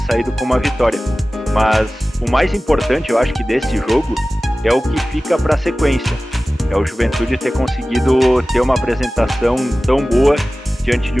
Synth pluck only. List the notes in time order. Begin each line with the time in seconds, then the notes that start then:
Already playing: A#5
0.11 G#5
0.38 G#5
0.65 G5
2.82 D#5
3.36 G5
3.62 G5
3.89 A#5
4.17 A#5
4.43 G#5
4.71 G#5
4.98 G5
7.14 D#5
7.68 G5
7.95 G5
8.22 A#5
8.49 A#5
8.76 G#5
9.03 G#5
9.30 G5